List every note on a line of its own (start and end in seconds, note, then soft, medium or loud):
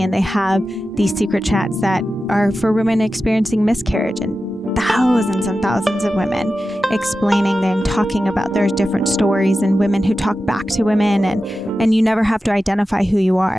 0.00 0.50 A#3 medium
0.00 0.56 G4 medium
0.53 0.93 A3 medium
0.53 0.96 F4 medium
0.94 1.01 D4 medium
1.02 1.48 G3 medium
1.02 1.52 D#4 medium
1.50 2.15 C3 medium
1.50 2.15 D#3 medium
1.50 1.96 A3 medium
1.50 1.99 A#3 medium
1.50 2.00 F4 medium
1.98 2.92 A#3 medium
1.98 2.91 G4 medium
3.91 4.38 G3 medium
3.91 4.38 A#3 medium
3.91 4.39 D4 medium
3.91 4.39 F4 medium
3.91 4.40 A4 loud
4.64 4.95 G3 medium
4.64 4.95 A#3 medium
4.64 4.96 D4 medium
4.64 4.96 F4 medium
4.64 4.97 A4 medium
4.90 5.86 A4 medium
5.12 6.35 G3 medium
5.12 6.36 A#3 medium
5.12 6.36 D4 medium
5.12 6.37 F4 medium
5.12 6.37 A4 medium
5.87 6.83 D5 loud
6.84 7.32 C5 loud
7.32 9.21 A#4 medium
7.78 8.25 G3 medium
7.78 8.25 C4 medium
7.78 8.26 D4 medium
7.78 8.26 D#4 medium
7.78 8.27 A#4 medium
8.51 8.82 G3 medium
8.51 8.83 C4 medium
8.51 8.83 D4 medium
8.51 8.84 D#4 medium
8.55 8.84 A#4 loud
8.99 10.22 G3 medium
8.99 10.23 C4 medium
8.99 10.23 D4 medium
8.99 10.24 D#4 medium
8.99 10.24 A#4 loud
10.71 10.93 C5 medium
10.71 10.93 F5 medium
10.95 11.18 A#4 medium
10.95 11.17 D#5 medium
11.19 11.42 A4 medium
11.19 11.41 D5 medium
11.43 11.85 G4 medium
11.43 11.85 C5 medium
11.65 11.85 G3 medium
11.65 11.85 A#3 medium
11.65 11.85 D4 medium
11.65 11.85 F4 medium
11.65 11.85 A4 loud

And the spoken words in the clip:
And they have these secret chats that are for women experiencing miscarriage and thousands and thousands of women explaining and talking about their different stories and women who talk back to women and and you never have to identify who you are.